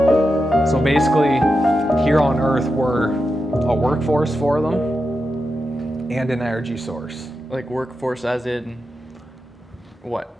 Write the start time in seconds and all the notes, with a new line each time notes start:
Already playing: D#2 A#3 D#4 A#4 C#5
0.08 G3 A#3 D#4 D#5
0.52 D#2 F5
0.96 C4 D#4 G#5
1.41 G#3 C4 D#4 G5
1.64 F5
1.90 D#2 D#5
2.41 C4 D#4
2.97 G#3 C4 D#4
3.53 D#2 A#2 D#5
4.69 G4 A#4 D#5